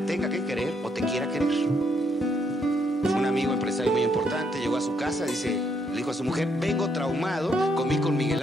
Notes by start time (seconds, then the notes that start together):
Already playing: G3 B3 D4 B4
0.19 B3
0.59 B4
1.00 B3 E4
1.40 D4
1.81 B4
2.21 B3
2.62 D4
3.03 G3 G4
3.44 B3
3.85 A4 B4
4.25 B3 B4
4.65 D4
5.07 A4
5.28 B4
5.47 B3
5.88 D4
6.28 E3
6.68 B3
7.09 E4
7.50 B3 G4
7.90 D3
8.31 E4